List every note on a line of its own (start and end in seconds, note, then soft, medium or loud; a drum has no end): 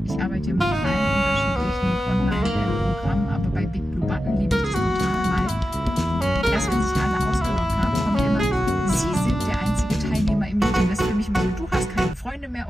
0.08 0.20 D3 medium
0.08 0.32 F3 medium
0.08 0.32 G3 medium
0.08 0.32 A3 medium
0.08 0.33 C4 medium
0.08 0.33 E4 medium
0.34 0.54 D2 medium
0.47 0.54 F3 medium
0.47 0.54 G3 medium
0.47 0.55 A3 medium
0.47 0.55 C4 medium
0.47 0.55 G4 medium
0.58 0.78 G#1 loud
0.58 0.74 C#3 medium
0.58 0.74 F#3 medium
0.58 0.75 A#3 medium
0.58 0.74 B3 medium
0.58 0.75 D#4 medium
0.58 0.73 F4 loud
0.62 0.75 F4 medium
0.72 0.85 D#4 loud
0.72 0.86 D#4 medium
0.82 0.93 D#2 medium
0.82 1.44 C#3 medium
0.82 1.44 F#3 medium
0.82 1.44 A#3 medium
0.82 1.45 B3 medium
0.82 1.57 C#4 loud
0.82 1.45 D#4 medium
0.86 1.60 C#4 medium
1.07 1.18 G#1 loud
1.21 muted fretless electric bass stroke soft
1.32 1.52 G#1 medium
1.56 1.68 D#2 medium
1.56 2.30 B3 medium
1.56 2.32 B3 medium
1.82 1.93 G#1 medium
2.07 2.31 B1 medium
2.18 2.33 C#3 medium
2.18 2.33 F#3 medium
2.18 2.33 A#3 medium
2.18 2.34 B3 medium
2.18 2.34 C#4 medium
2.31 2.42 C#2 medium
2.31 2.44 G#3 medium
2.31 2.45 G#3 medium
2.42 2.58 C#3 medium
2.42 2.58 F#3 medium
2.42 3.41 A#3 medium
2.42 2.58 A#3 medium
2.42 3.42 A#3 medium
2.42 2.58 B3 medium
2.42 2.58 D#4 medium
2.55 2.75 G#2 loud
2.66 2.90 C#3 medium
2.66 2.90 F#3 medium
2.66 2.90 A#3 medium
2.66 2.90 B3 medium
2.66 2.90 F4 loud
2.80 2.90 G#1 medium
3.03 3.15 G#1 medium
3.03 3.65 B2 medium
3.03 3.65 C#3 medium
3.03 3.65 F#3 medium
3.03 3.65 A#3 medium
3.03 3.66 C#4 medium
3.29 3.54 G#1 medium
3.53 3.64 G#2 medium
3.77 3.97 D#2 medium
4.01 4.13 G#2 medium
4.01 4.24 C#3 medium
4.01 4.24 F#3 medium
4.01 4.25 A#3 medium
4.01 4.25 B3 medium
4.01 4.25 D#4 medium
4.01 4.25 D#5 medium
4.26 4.46 C#2 medium
4.26 4.66 E3 medium
4.26 4.66 F#3 medium
4.26 4.67 G#3 medium
4.26 4.67 B3 medium
4.26 4.67 D#4 medium
4.26 4.49 E5 medium
4.51 4.71 C#2 loud
4.51 4.64 A#4 medium
4.51 4.66 A#4 medium
4.51 kick loud
4.51 closed hi-hat medium
4.64 4.76 G#4 medium
4.74 4.86 G#1 medium
4.74 5.36 E3 medium
4.74 5.36 F#3 medium
4.74 5.37 G#3 medium
4.74 5.37 B3 medium
4.74 5.49 F#4 loud
4.74 5.48 F#4 medium
4.74 5.37 F#4 medium
4.74 closed hi-hat medium
4.74 high conga medium
5.00 5.11 C#2 medium
5.00 snare medium
5.00 closed hi-hat medium
5.14 low conga medium
5.24 5.46 C#2 medium
5.24 closed hi-hat medium
5.24 low conga medium
5.38 kick medium
5.38 high conga medium
5.47 5.60 G#1 medium
5.47 6.23 E4 medium
5.47 6.21 E4 medium
5.47 closed hi-hat medium
5.62 kick medium
5.73 5.85 C#2 medium
5.73 closed hi-hat medium
5.87 kick medium
5.87 high conga medium
5.96 6.22 E2 medium
5.96 snare medium
5.96 closed hi-hat medium
6.10 6.25 E3 medium
6.10 6.25 F#3 medium
6.10 6.25 G#3 medium
6.10 6.26 B3 medium
6.10 6.26 D#4 medium
6.21 6.33 F#2 medium
6.21 6.42 C#4 medium
6.21 6.46 C#4 medium
6.21 closed hi-hat medium
6.21 low conga medium
6.35 6.50 E3 medium
6.35 6.50 F#3 medium
6.35 6.50 G#3 medium
6.35 6.50 B3 medium
6.35 6.50 D#4 medium
6.35 kick medium
6.43 6.57 A#4 loud
6.43 6.58 A#4 medium
6.43 closed hi-hat medium
6.47 6.67 C#3 loud
6.47 kick loud
6.56 6.82 E3 medium
6.56 6.69 G#4 medium
6.56 6.70 G#4 medium
6.60 6.82 F#3 medium
6.60 6.82 G#3 medium
6.60 6.82 B3 medium
6.60 6.83 D#4 medium
6.68 6.82 C#2 medium
6.68 7.43 F#4 loud
6.68 7.44 F#4 medium
6.68 closed hi-hat medium
6.72 high conga medium
6.95 7.06 C#2 medium
6.95 7.57 E3 medium
6.95 7.57 F#3 medium
6.95 7.57 G#3 medium
6.95 7.57 B3 medium
6.95 7.57 F#4 medium
6.95 snare loud
6.95 closed hi-hat medium
7.11 low conga medium
7.20 7.46 C#2 medium
7.20 closed hi-hat medium
7.34 kick medium
7.34 high conga medium
7.41 7.55 C#3 medium
7.41 8.16 E4 medium
7.41 8.18 E4 medium
7.41 closed hi-hat medium
7.58 kick medium
7.68 7.89 G#1 medium
7.68 closed hi-hat medium
7.83 kick medium
7.83 high conga medium
7.92 8.04 C#3 medium
7.92 8.16 E3 medium
7.92 8.16 F#3 medium
7.92 8.16 G#3 medium
7.92 8.17 B3 medium
7.92 8.17 C#4 medium
7.92 snare medium
7.92 closed hi-hat medium
8.15 8.39 B1 medium
8.15 8.58 D3 medium
8.15 8.58 F#3 medium
8.15 8.39 C#4 medium
8.15 8.42 C#4 medium
8.19 8.58 A3 medium
8.19 8.58 C#4 medium
8.19 8.59 E4 medium
8.19 kick loud
8.19 closed hi-hat medium
8.19 low conga medium
8.39 8.63 B1 loud
8.39 8.53 G#4 medium
8.39 8.52 G#4 medium
8.39 closed hi-hat medium
8.51 8.90 F#4 medium
8.66 8.78 F#2 medium
8.66 9.27 D3 medium
8.66 9.28 F#3 medium
8.66 9.28 A3 medium
8.66 9.28 C#4 medium
8.66 9.28 F#4 medium
8.66 closed hi-hat medium
8.66 high conga medium
8.89 9.02 B1 loud
8.89 9.15 E4 medium
8.89 closed hi-hat medium
8.94 snare loud
9.04 muted fretless electric bass stroke soft
9.04 low conga medium
9.13 9.36 B1 medium
9.13 10.37 D4 medium
9.13 closed hi-hat medium
9.13 low conga medium
9.28 kick medium
9.28 high conga medium
9.39 9.51 F#2 medium
9.39 closed hi-hat loud
9.54 kick medium
9.64 9.75 B1 medium
9.64 closed hi-hat medium
9.78 kick medium
9.78 high conga medium
9.90 10.14 D2 medium
9.90 snare medium
9.90 closed hi-hat medium
10.02 10.17 D3 medium
10.02 10.17 F#3 medium
10.02 10.17 A3 medium
10.02 10.17 C#4 medium
10.02 10.17 F#4 medium
10.14 10.25 E2 medium
10.14 snare soft
10.14 closed hi-hat medium
10.14 low conga medium
10.27 10.38 D3 medium
10.27 10.38 F#3 medium
10.27 10.38 A3 medium
10.27 10.39 C#4 medium
10.27 10.39 E4 medium
10.27 kick medium
10.62 10.73 B1 medium
10.62 10.71 F#3 medium
10.62 10.71 A3 medium
10.62 10.71 B3 loud
10.62 10.68 F#4 medium
10.62 10.71 F#4 medium
10.62 10.71 A4 medium
10.62 10.70 B4 medium
10.62 kick medium
10.62 snare loud
10.62 low conga loud
10.74 10.85 B1 medium
10.74 10.84 F#3 loud
10.74 10.84 B3 medium
10.74 10.80 F#4 medium
10.74 10.83 F#4 medium
10.74 10.83 A4 medium
10.74 10.83 B4 loud
10.74 kick medium
10.74 low conga medium
10.78 10.84 A3 medium
10.78 snare medium
10.98 11.09 B1 medium
10.98 11.09 F#3 medium
10.98 11.08 A3 medium
10.98 11.09 B3 medium
10.98 11.04 F#4 medium
10.98 11.08 F#4 medium
10.98 11.08 A4 medium
10.98 11.08 B4 medium
10.98 kick medium
10.98 snare loud
10.98 low conga medium
11.34 11.46 B1 medium
11.34 11.45 F#3 medium
11.34 11.45 A3 medium
11.34 11.45 B3 medium
11.34 11.41 F#4 medium
11.34 11.45 F#4 medium
11.34 11.45 A4 loud
11.34 11.45 B4 medium
11.34 kick medium
11.34 snare loud
11.34 low conga loud
11.72 11.83 B1 medium
11.72 11.81 F#3 medium
11.72 11.82 A3 medium
11.72 11.82 B3 medium
11.72 11.78 F#4 medium
11.72 11.82 F#4 medium
11.72 11.82 A4 medium
11.72 11.82 B4 medium
11.72 kick medium
11.72 low conga medium
11.76 snare loud
11.97 12.07 B1 medium
11.97 12.06 F#3 medium
11.97 12.06 A3 medium
11.97 12.05 B3 loud
11.97 12.03 F#4 medium
11.97 12.06 F#4 medium
11.97 12.06 A4 medium
11.97 12.06 B4 medium
11.97 kick medium
11.97 snare medium
11.97 low conga medium